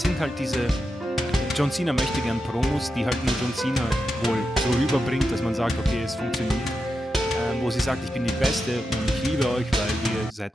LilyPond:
<<
  \new Staff \with { instrumentName = "Upright piano" } { \time 4/4 \key f \lydian \tempo 4 = 93 d'4. f'8 g'4 a'4 | g'4. b'8 c''8 a'8 g'8 f'8 | e'4. f'8 g'4 a'8 g'8~ | g'2. r4 | }
  \new Staff \with { instrumentName = "Steel-string acoustic guitar" } { \time 4/4 \key f \lydian << { c''8 c'4 c'8 c'8 c'8 g'8 g'8 | c'8 c'4 c'8 g'8 c'8 c'8 c'8 | c'8 c'4 c'8 c'8 c'8 g'8 c'8 | c'8 c'4 c'8 c'8 c'4. | } \\ { g,4 g2. | g,4 g2. | f4 a2. | f4 a2 e8 d8 | } >> }
  \new DrumStaff \with { instrumentName = "Drums" } \drummode { \time 4/4 <bd tomfh>8. tomfh16 bd8. <tomfh toml>16 <bd toml>16 tomfh8. <bd sn>16 tomfh8. | <bd tomfh>8. tomfh16 <bd sn>8. <tomfh toml>16 <bd toml>16 tomfh16 toml8 <bd sn>16 tomfh16 toml8 | <bd tomfh>8. tomfh16 bd8. <tomfh toml>16 <bd toml>16 tomfh8. <bd sn>16 tomfh8. | <bd tomfh>8. tomfh16 <bd sn>8. <tomfh toml>16 <bd toml>16 tomfh16 toml8 <bd sn>16 tomfh16 toml8 | }
>>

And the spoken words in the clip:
sind halt diese, äh, John Cena möchte gern Promos, die halt nur John Cena wohl so rüberbringt, dass man sagt, okay, es funktioniert ähm, wo sie sagt, ich bin die Beste und ich liebe euch, weil ihr seid